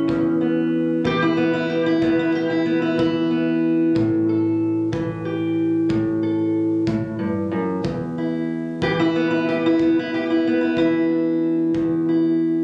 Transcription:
Already playing: steel-string acoustic guitar E3 C#4
0.08 steel-string acoustic guitar E2, kick
0.41 steel-string acoustic guitar B3
1.04 steel-string acoustic guitar E3 G4, kick
1.22 steel-string acoustic guitar E4
1.37 steel-string acoustic guitar B3
1.53 steel-string acoustic guitar E4
1.70 steel-string acoustic guitar G4
1.86 steel-string acoustic guitar E4
2.01 steel-string acoustic guitar E2 B3, kick
2.19 steel-string acoustic guitar E4
2.35 steel-string acoustic guitar G4
2.50 steel-string acoustic guitar E4
2.66 steel-string acoustic guitar B3
2.82 steel-string acoustic guitar E4
2.97 steel-string acoustic guitar E3 E4, kick
3.31 steel-string acoustic guitar B3
3.95 steel-string acoustic guitar A2, kick
4.29 steel-string acoustic guitar A4
4.92 steel-string acoustic guitar E3, kick
5.25 steel-string acoustic guitar G4
5.89 steel-string acoustic guitar A2, kick
6.23 steel-string acoustic guitar A4
6.87 steel-string acoustic guitar A2, kick
7.19 steel-string acoustic guitar G2
7.51 steel-string acoustic guitar F#2
7.84 steel-string acoustic guitar E2, kick
8.18 steel-string acoustic guitar E4
8.82 steel-string acoustic guitar E3 G4, kick
9.00 steel-string acoustic guitar E4
9.16 steel-string acoustic guitar B3
9.31 steel-string acoustic guitar E4
9.49 steel-string acoustic guitar G4
9.66 steel-string acoustic guitar E4
9.78 steel-string acoustic guitar E2 B3, kick
9.99 steel-string acoustic guitar E4
10.14 steel-string acoustic guitar G4
10.30 steel-string acoustic guitar E4
10.47 steel-string acoustic guitar B3
10.61 steel-string acoustic guitar E4
10.77 steel-string acoustic guitar E3 E4, kick
11.09 steel-string acoustic guitar D4
11.74 steel-string acoustic guitar E2, kick
12.09 steel-string acoustic guitar E4

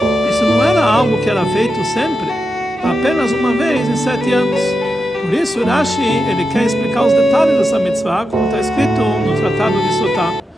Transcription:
0.00 felt piano D2, fiddle D5
0.47 felt piano A2
0.89 fiddle B4
0.94 felt piano D3
1.37 felt piano F#3, fiddle A4
1.63 fiddle B4
1.69 fiddle A4
1.96 fiddle G4 A4
2.29 fiddle F#4
2.78 fiddle G4
2.83 felt piano E2
3.30 felt piano B2
3.68 fiddle B4
3.76 felt piano D3, fiddle A4
4.20 felt piano G3, fiddle B4
4.52 fiddle B4 C#5
4.81 fiddle A4 B4
5.14 fiddle G4
5.56 fiddle B4
5.62 felt piano F#2, fiddle A4
6.09 felt piano C#3
6.53 felt piano A3, fiddle B4
6.98 felt piano C#4, fiddle C#5
8.33 felt piano D2, fiddle F#4
8.77 felt piano A2
9.21 felt piano D3, fiddle G4
9.66 felt piano F#3, fiddle A4
10.05 fiddle B4
10.14 fiddle A4

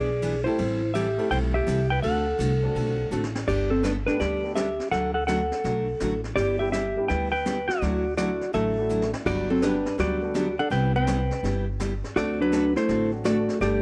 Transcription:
Already playing: upright bass B1, electric slide guitar G#4 D5
0.22 steel-string acoustic guitar E3 B3 D4 G#4, hi-hat pedal, ride
0.44 upright piano A3 C4 E4 G4 A4, electric slide guitar E4 C5, ride
0.58 upright bass A1, steel-string acoustic guitar E3 G3 C4 E4 A4, ride
0.94 steel-string acoustic guitar E3 G3 C4 E4 A4, electric slide guitar G4 E5, hi-hat pedal, ride
1.18 upright piano A3 C4 E4 G4 A4, ride
1.31 upright bass B1, steel-string acoustic guitar E3 G3 C4 E4 A4, electric slide guitar C5 G5, ride
1.54 electric slide guitar G4 E5
1.66 upright bass C2, steel-string acoustic guitar E3 G3 C4 E4 A4, hi-hat pedal, ride
1.90 electric slide guitar B4 G5
2.02 upright bass D2, steel-string acoustic guitar D3 A3 C4 F#4 A4, electric slide guitar A4 F#5, ride
2.38 upright bass C2, steel-string acoustic guitar D3 A3 C4 F#4 A4, hi-hat pedal, ride
2.62 upright piano A3 C4 D4 F#4 A4
2.75 upright bass B1, steel-string acoustic guitar D3 A3 C4 F#4 A4, ride
3.11 upright bass A1, steel-string acoustic guitar D3 A3 C4 F#4 A4, hi-hat pedal
3.23 snare
3.35 snare
3.47 upright bass G1, steel-string acoustic guitar G3 B3 D4 A4, electric slide guitar G4 D5, brush sweep, kick, snare, crash
3.70 electric slide guitar C4 A4
3.83 steel-string acoustic guitar G3 B3 D4 A4, electric slide guitar D4 B4, snare, hi-hat pedal
4.07 upright piano A3 B3 D4 G4 A4, electric slide guitar D4 B4, snare
4.19 upright bass D2, steel-string acoustic guitar G3 B3 D4 A4, electric slide guitar G4 D5, brush sweep, snare
4.43 upright piano A3 B3 D4 G4 A4
4.55 steel-string acoustic guitar G3 B3 D4 A4, electric slide guitar G4 E5, snare, hi-hat pedal
4.80 snare
4.91 upright bass D2, steel-string acoustic guitar D3 F#3 A3 D4 F#4, electric slide guitar A4 F#5, brush sweep, snare
5.14 electric slide guitar A4 F#5
5.27 steel-string acoustic guitar D3 F#3 A3 D4 F#4, electric slide guitar A4 F#5, snare, hi-hat pedal
5.51 snare
5.63 upright bass B1, steel-string acoustic guitar D3 F#3 A3 D4 F#4, brush sweep, snare
6.00 upright bass A1, steel-string acoustic guitar D3 F#3 A3 D4 F#4, snare, hi-hat pedal
6.24 snare
6.36 upright bass G1, steel-string acoustic guitar G3 B3 E4 G4, electric slide guitar G4 D5, brush sweep, snare
6.59 upright piano G3 B3 D4 E4 G4, electric slide guitar G4 E5
6.72 steel-string acoustic guitar G3 B3 E4 G4, electric slide guitar G4 E5, snare, hi-hat pedal
6.96 upright piano G3 B3 D4 E4 G4
7.08 upright bass D2, steel-string acoustic guitar G3 B3 E4 G4, electric slide guitar B4 G5, brush sweep, snare
7.32 electric slide guitar B4 G5
7.45 steel-string acoustic guitar G3 B3 E4 G4, snare, hi-hat pedal
7.68 electric slide guitar F#4 D5, snare
7.81 upright bass D2, steel-string acoustic guitar D3 F#3 A3 E4 F#4, brush sweep, snare
8.17 steel-string acoustic guitar D3 F#3 A3 E4 F#4, upright piano F#3 A3 D4 E4 F#4, electric slide guitar F#4 D5, snare, hi-hat pedal
8.41 snare
8.53 upright bass A1, steel-string acoustic guitar D3 F#3 A3 E4 F#4, hollow-body jazz guitar A3, electric slide guitar A4 E5, brush sweep, snare
8.78 upright piano F#3 A3 D4 E4 F#4
8.89 steel-string acoustic guitar D3 F#3 A3 E4 F#4, hi-hat pedal
9.02 snare
9.13 snare
9.26 upright bass G1, steel-string acoustic guitar D3 F#3 B3 D4 G4, hollow-body jazz guitar G3, electric slide guitar F#4 D5, brush sweep, kick, snare, crash
9.50 hollow-body jazz guitar F#3, electric slide guitar C4 A4
9.62 steel-string acoustic guitar D3 F#3 B3 D4 G4, upright piano G3 B3 D4 F#4 G4, hollow-body jazz guitar G3, electric slide guitar D4 B4, snare, hi-hat pedal
9.85 snare
9.98 upright bass D2, steel-string acoustic guitar D3 F#3 B3 D4 G4, hollow-body jazz guitar G3, electric slide guitar F#4 D5, brush sweep, snare
10.22 upright piano G3 B3 D4 F#4 A4
10.34 steel-string acoustic guitar D3 F#3 B3 D4 G4, snare, hi-hat pedal
10.59 hollow-body jazz guitar D4, electric slide guitar A4 F#5
10.70 upright bass C2, steel-string acoustic guitar C3 G3 B3 E4 G4, hollow-body jazz guitar C4, electric slide guitar B4 G5, brush sweep, snare
10.96 hollow-body jazz guitar C4, electric slide guitar B4 G5
11.07 steel-string acoustic guitar C3 G3 B3 E4 G4, snare, hi-hat pedal
11.31 snare
11.43 upright bass G1, steel-string acoustic guitar C3 G3 B3 E4 G4, brush sweep, snare
11.80 steel-string acoustic guitar C3 G3 B3 E4 G4, snare, hi-hat pedal
12.04 snare
12.16 upright bass D2, steel-string acoustic guitar D3 A3 C4 F#4 A4, hollow-body jazz guitar A3, electric slide guitar F#4 D5, brush sweep, snare
12.41 hollow-body jazz guitar F#3, electric slide guitar D4 B4
12.52 steel-string acoustic guitar D3 A3 C4 F#4 A4, snare, hi-hat pedal
12.76 hollow-body jazz guitar A3, electric slide guitar E4 C5, snare
12.88 upright bass A1, steel-string acoustic guitar D3 A3 C4 F#4 A4, brush sweep, snare
13.12 upright piano F#3 A3 C4 D4 F#4
13.24 steel-string acoustic guitar D3 A3 C4 F#4 A4, hollow-body jazz guitar A3, electric slide guitar F#4 D5, snare, hi-hat pedal
13.49 snare
13.61 upright bass G1, steel-string acoustic guitar G3 B3 D4 A4, hollow-body jazz guitar A3, electric slide guitar G4 D5, brush sweep, snare

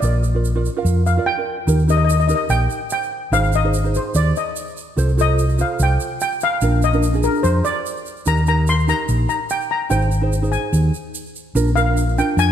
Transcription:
0.00 fingered electric bass A#1, ukulele F4 A#4, steel pan D5, shaker
0.05 ukulele D5
0.24 shaker
0.35 ukulele F4 A#4 D5
0.45 shaker
0.55 ukulele F4 A#4 D5
0.65 shaker
0.77 ukulele F4 A#4 F5
0.85 fingered electric bass F2, shaker
1.06 steel pan F5, shaker
1.17 ukulele F4 A#4 D5
1.26 steel pan G5
1.37 ukulele F4 A#4 D5
1.67 fingered electric bass D#2, ukulele D#4 G4 A#4, shaker
1.79 shaker
1.88 ukulele D#4 G4 A#4, steel pan D#5, shaker
1.97 steel pan D#5
2.04 steel pan D#5
2.09 steel pan D#5, shaker
2.20 steel pan D#5, shaker
2.28 ukulele D#4 G4 A#4, steel pan D#5, shaker
2.35 steel pan D#5
2.49 fingered electric bass A#1, steel pan G5, shaker
2.70 shaker
2.90 steel pan G5, shaker
3.03 shaker
3.32 fingered electric bass G#1, ukulele D#4 G#4 C5, steel pan F5, shaker
3.44 shaker
3.52 steel pan D#5, shaker
3.64 ukulele D#4 G#4 C5
3.74 shaker
3.84 ukulele D#4 G#4 C5, shaker
3.95 steel pan C5, shaker
4.14 fingered electric bass D#2, steel pan D5, shaker
4.36 steel pan D#5, shaker
4.56 shaker
4.68 shaker
4.77 shaker
4.96 fingered electric bass C2, ukulele F4 A4 C5, shaker
5.09 shaker
5.17 ukulele F4 A4 C5, steel pan D#5, shaker
5.39 shaker
5.49 shaker
5.58 ukulele F4 A4 C5, steel pan F5, shaker
5.79 fingered electric bass C2, steel pan G5, shaker
6.00 shaker
6.20 steel pan G5, shaker
6.32 shaker
6.40 steel pan F5, shaker
6.61 fingered electric bass A#1, ukulele D4 F4 A#4, shaker
6.82 steel pan D#5, shaker
6.93 ukulele D4 F4 A#4, shaker
7.03 shaker
7.13 ukulele D4 F4 G#4, shaker
7.23 steel pan A#4, shaker
7.35 shaker
7.43 fingered electric bass F2, steel pan C5, shaker
7.65 steel pan D5, shaker
7.86 shaker
7.97 shaker
8.06 shaker
8.17 shaker
8.26 fingered electric bass D#2, ukulele D#4 G4 A#4, steel pan A#5, shaker
8.37 shaker
8.47 ukulele D#4 G4 A#4, steel pan A#5, shaker
8.67 steel pan C6, shaker
8.79 shaker
8.87 ukulele D#4 G4 A#4, steel pan A#5, shaker
9.09 fingered electric bass A#1, shaker
9.29 steel pan A#5, shaker
9.50 steel pan G5, shaker
9.61 shaker
9.71 steel pan A#5
9.89 fingered electric bass G#1, ukulele D#4 G#4 C5, steel pan G5, shaker
10.02 shaker
10.11 shaker
10.21 ukulele D#4 G#4 C5
10.33 shaker
10.42 ukulele D#4 G#4 C5, shaker
10.52 steel pan G#5, shaker
10.73 fingered electric bass D#2, shaker
10.94 shaker
11.15 shaker
11.26 shaker
11.36 shaker
11.55 fingered electric bass A#1, ukulele D4 F4 A#4, shaker
11.67 shaker
11.76 ukulele D4 F4 A#4, steel pan F5, shaker
11.97 shaker
12.09 shaker
12.18 ukulele D4 F4 A#4, steel pan G5, shaker
12.37 fingered electric bass F2, steel pan G#5, shaker

